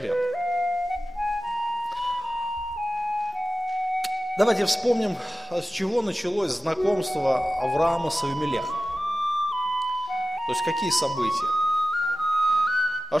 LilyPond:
\new Staff \with { instrumentName = "Flute" } { \time 3/4 \key fis \major \tempo 4 = 54 b'16 eis''8 fis''16 gis''16 ais''8 b''16 ais''8 gis''8 | fis''2 r4 | fis'16 fis''8 gis''16 ais''16 b''8 cis'''16 d'''8 b''8 | fis''16 ais''8 b''16 cis'''16 dis'''8 eis'''16 dis'''8 fis'''16 r16 | }